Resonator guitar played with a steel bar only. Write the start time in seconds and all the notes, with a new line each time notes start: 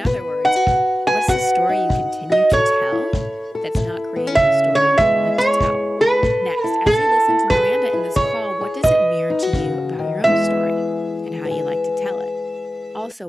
0.45 F#5
1.07 G#5
1.29 F#5
2.32 D#5
2.53 C#5
4.35 E5
4.75 C#5
4.98 E5
5.38 C#5
6.01 B4
6.63 A4
6.87 A4
7.50 B4
8.16 C#5
8.83 D#5
10.24 E5